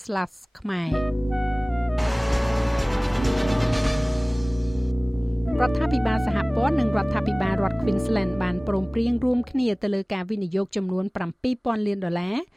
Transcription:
0.87 tine electric piano B3 C#4
0.91 analog synth bass G#1, tine electric piano F#4, flugelhorn D#5
0.95 tine electric piano B4
1.31 flugelhorn F#5
1.68 analog synth bass A#1, flugelhorn F5
1.89 flugelhorn D#5
2.08 flugelhorn C#5
2.83 analog synth bass F#1, flugelhorn B4
3.18 analog synth bass G#1, tine electric piano B3 C#4
3.23 tine electric piano F#4 A#4, flugelhorn D#5
3.98 analog synth bass A#1
4.75 analog synth bass B1
5.13 analog synth bass A#1
5.47 tine electric piano B3 D4, flugelhorn E5
5.52 analog synth bass B1, tine electric piano E4 A4, flugelhorn D5
5.84 flugelhorn F5
5.91 flugelhorn F#5
6.28 analog synth bass C#2, flugelhorn E5
6.50 flugelhorn D5
7.27 flugelhorn F#5
7.45 analog synth bass A1, flugelhorn E5
7.79 analog synth bass B1, tine electric piano B3 D4
7.83 tine electric piano E4 A4, flugelhorn D5
8.60 analog synth bass C#2
9.37 analog synth bass D2, tine electric piano C#5 F#5
9.56 tine electric piano A4 D5
9.76 analog synth bass A1
9.95 tine electric piano F#4 B4

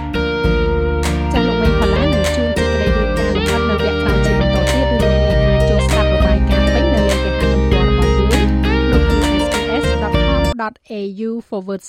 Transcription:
Already playing: upright bass D2, twelve-string acoustic guitar A#3 D4 A#4
0.13 upright bass D2, twelve-string acoustic guitar F3 A#3 D4 A#4, electric slide guitar A#4
0.43 upright bass D2, twelve-string acoustic guitar F3 A#3 D4 A#4, kick
1.04 twelve-string acoustic guitar F3 A#3 D4 A#4, clap
1.34 upright bass A#1, twelve-string acoustic guitar F3 A#3 D4 A#4, electric slide guitar A#4
1.65 upright bass D#2, twelve-string acoustic guitar D#3 G3 A#3 D4 G4, kick
1.82 steel-string acoustic guitar D5
1.96 electric slide guitar D5
2.12 twelve-string acoustic guitar A#3 D4 G4, steel-string acoustic guitar C5
2.25 clap
2.56 upright bass D#2, twelve-string acoustic guitar G3 A#3 D4 G4, steel-string acoustic guitar A#4, electric slide guitar C5
2.86 upright bass D#2, twelve-string acoustic guitar G3 A#3 D4 G4, kick
3.17 steel-string acoustic guitar A#4
3.35 electric slide guitar A#4
3.47 twelve-string acoustic guitar G3 A#3 D4 G4, clap
3.78 twelve-string acoustic guitar G3 A#3 D4 G4, electric slide guitar A#4
4.08 upright bass C2, twelve-string acoustic guitar C3 G3 A#3 D#4 G4, kick
4.25 steel-string acoustic guitar D#5
4.41 electric slide guitar D5
4.55 twelve-string acoustic guitar A#3 D#4 G4, steel-string acoustic guitar C5
4.68 clap
4.99 upright bass C2, twelve-string acoustic guitar G3 A#3 D#4 G4, steel-string acoustic guitar A#4, electric slide guitar D#5
5.29 upright bass C2, twelve-string acoustic guitar G3 A#3 D#4 G4, kick
5.60 steel-string acoustic guitar A#4
5.79 electric slide guitar C5
5.90 twelve-string acoustic guitar G3 A#3 D#4 G4, electric slide guitar D#5, clap
6.20 upright bass C2, twelve-string acoustic guitar G#3 C4 D#4 G4, electric slide guitar D#5, kick
6.51 twelve-string acoustic guitar C3 G#3 C4 D#4 G4, electric slide guitar D5
6.67 steel-string acoustic guitar D#5
6.97 twelve-string acoustic guitar C4 D#4 G4, steel-string acoustic guitar C5
7.10 electric slide guitar C5, clap
7.40 upright bass C2, twelve-string acoustic guitar G#3 C4 D#4 G4, steel-string acoustic guitar A#4, electric slide guitar C5
7.72 upright bass C2, twelve-string acoustic guitar G#3 C4 D#4, electric slide guitar G#4, kick
8.02 steel-string acoustic guitar A#4
8.32 twelve-string acoustic guitar G#3 C4 D#4, electric slide guitar G#4, clap
8.63 twelve-string acoustic guitar G#3 C4 D#4 G4, electric slide guitar A#4
8.93 upright bass D2, twelve-string acoustic guitar D3 F3 A#3 D4 A#4, kick
9.10 steel-string acoustic guitar D5
9.23 electric slide guitar D5, clap
9.39 twelve-string acoustic guitar A#3 D4 A#4, steel-string acoustic guitar C5
9.53 electric slide guitar A#4, clap
9.83 upright bass D2, twelve-string acoustic guitar F3 A#3 D4 A#4, steel-string acoustic guitar A#4, electric slide guitar C5
10.12 upright bass D2, twelve-string acoustic guitar F3 A#3 D4 A#4, electric slide guitar D5, kick
10.44 steel-string acoustic guitar D5

